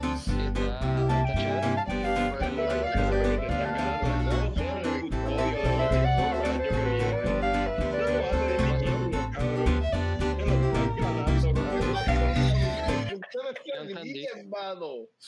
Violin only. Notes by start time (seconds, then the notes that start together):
1.09 E5
1.24 E5
1.50 E5
1.76 F5
1.87 D5
2.03 D5
2.40 D5
2.56 B4
2.82 D5
3.10 B4
3.37 C5
3.48 D5
3.63 F5
5.37 C5
5.52 A4
5.78 C5
6.04 D5
6.32 C5
6.42 A4
6.58 A4
6.85 F#4
7.13 B4
7.42 D5
7.66 B4
7.92 B4
8.19 A4
9.81 E5
9.92 D5
10.35 C5
10.73 A#4
11.95 G5
12.08 F5
12.50 E5
12.88 D5